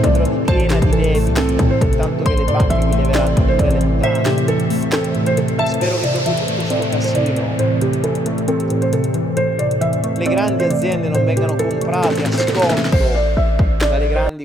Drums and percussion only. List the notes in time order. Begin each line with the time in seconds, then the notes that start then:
0.04 kick, closed hi-hat
0.15 closed hi-hat
0.25 closed hi-hat
0.48 kick, closed hi-hat
0.60 closed hi-hat
0.70 snare, clap, closed hi-hat
0.82 kick, closed hi-hat
0.93 closed hi-hat
1.04 closed hi-hat
1.15 open hi-hat
1.27 closed hi-hat
1.37 snare, clap, closed hi-hat
1.49 closed hi-hat
1.59 kick, closed hi-hat
1.81 kick, closed hi-hat
1.93 closed hi-hat
2.03 closed hi-hat
2.26 kick, closed hi-hat
2.37 closed hi-hat
2.48 closed hi-hat
2.60 kick, closed hi-hat
2.70 closed hi-hat
2.82 closed hi-hat
2.93 closed hi-hat
3.05 closed hi-hat
3.14 snare, clap, closed hi-hat
3.27 closed hi-hat
3.37 kick, closed hi-hat
3.59 kick, closed hi-hat
3.71 closed hi-hat
3.81 closed hi-hat
4.04 closed hi-hat
4.15 closed hi-hat
4.26 snare, clap, closed hi-hat
4.38 closed hi-hat
4.48 closed hi-hat
4.60 closed hi-hat
4.70 open hi-hat
4.83 closed hi-hat
4.92 snare, clap, closed hi-hat
5.04 closed hi-hat
5.15 closed hi-hat
5.26 closed hi-hat
5.37 closed hi-hat
5.48 closed hi-hat
5.59 closed hi-hat
5.67 closed hi-hat
5.74 closed hi-hat
5.81 closed hi-hat
6.04 closed hi-hat
6.16 closed hi-hat
6.26 closed hi-hat
6.37 closed hi-hat
6.48 closed hi-hat
6.60 closed hi-hat
6.70 closed hi-hat
6.82 closed hi-hat
6.93 closed hi-hat
7.04 closed hi-hat
7.15 closed hi-hat
7.26 closed hi-hat
7.36 closed hi-hat
7.59 closed hi-hat
7.81 closed hi-hat
7.93 closed hi-hat
8.04 closed hi-hat
8.15 closed hi-hat
8.26 closed hi-hat
8.38 closed hi-hat
8.48 closed hi-hat
8.60 closed hi-hat
8.70 closed hi-hat
8.82 closed hi-hat
8.93 closed hi-hat
9.04 closed hi-hat
9.14 closed hi-hat
9.37 closed hi-hat
9.59 closed hi-hat
9.71 closed hi-hat
9.82 closed hi-hat
9.93 closed hi-hat
10.04 closed hi-hat
10.16 closed hi-hat
10.26 closed hi-hat
10.38 closed hi-hat
10.48 closed hi-hat
10.60 closed hi-hat
10.71 closed hi-hat
10.82 closed hi-hat
10.92 closed hi-hat
11.15 closed hi-hat
11.37 closed hi-hat
11.49 closed hi-hat
11.59 closed hi-hat
11.71 closed hi-hat
11.81 closed hi-hat
11.94 closed hi-hat
12.03 snare, closed hi-hat
12.11 snare
12.15 snare, closed hi-hat
12.26 snare, closed hi-hat
12.33 snare
12.38 snare, closed hi-hat
12.48 snare, closed hi-hat
12.55 snare
12.60 snare, closed hi-hat
12.70 snare, closed hi-hat
12.78 snare
12.85 snare
12.92 kick, crash
13.59 kick
13.81 snare, clap